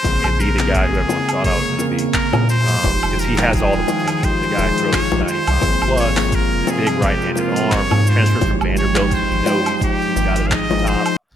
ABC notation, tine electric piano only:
X:1
M:4/4
L:1/16
Q:"Swing 16ths" 1/4=86
K:Fm
V:1 name="Tine electric piano"
[D,B,CA]3 [D,B,CA]3 [D,B,CA]2 [C,D,B,A]2 [D,B,CB]3 [D,B,CA] z2 | [F,A,EG]3 [F,A,Eg]3 [F,A,Eg]2 [F,A,EG]2 [F,A,EA]3 [F,A,EG] z2 | [F,B,CA]3 [F,B,CA]3 [F,B,CA]2 [F,B,CA]2 [F,B,CB]3 [F,B,CA] z2 | [F,A,EG]3 [F,A,EG]3 [F,A,EG]2 [F,A,EG]2 z2 [F,A,EA] [F,A,EA]3 |]